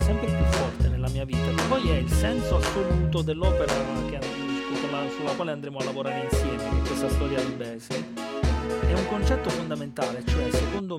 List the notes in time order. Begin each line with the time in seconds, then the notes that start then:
Already playing: E2 E4 G#4 C#5
0.01 kick, closed hi-hat
0.27 E2, closed hi-hat
0.41 kick
0.54 snare, clap, closed hi-hat
0.80 B1, kick, closed hi-hat
1.06 closed hi-hat
1.32 E2 E4 G#4 C#5, closed hi-hat
1.59 snare, clap, closed hi-hat
1.85 E2, kick, closed hi-hat
2.11 D#4 G#4 C5, kick, closed hi-hat
2.38 G#1, closed hi-hat
2.51 kick
2.64 snare, clap, closed hi-hat
2.90 D#2, kick, closed hi-hat
3.17 closed hi-hat
3.43 G#1 D#4 G#4 C5, kick, closed hi-hat
3.70 snare, clap, closed hi-hat
3.95 G#1, closed hi-hat
4.22 C#4 F#4 A#4, snare
4.48 C#4 F#4 A#4
4.74 snare
5.27 snare
5.80 snare
6.06 C#4 F#4 A#4
6.32 C#4 E4 G#4, kick, snare, closed hi-hat
6.58 C#4 E4 G#4, closed hi-hat
6.72 kick
6.85 snare, closed hi-hat
7.11 kick, closed hi-hat
7.38 snare, closed hi-hat
7.64 closed hi-hat
7.90 snare, closed hi-hat
8.16 C#4 E4 G#4, closed hi-hat
8.43 B3 D#4 A4, kick, snare, closed hi-hat
8.69 B3 D#4 A4, closed hi-hat
8.83 kick
8.96 snare, closed hi-hat
9.22 kick, closed hi-hat
9.49 snare, closed hi-hat
9.75 closed hi-hat
10.01 snare, closed hi-hat
10.27 B3 D#4 B4, kick, closed hi-hat
10.53 B3 E4 G#4, kick, snare, closed hi-hat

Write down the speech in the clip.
sempre più forte nella mia vita, che poi è il senso assoluto dell'opera che la- sulla quale andremo a lavorare insieme, che è questa storia di Basil. È un concetto fondamentale, cioè secondo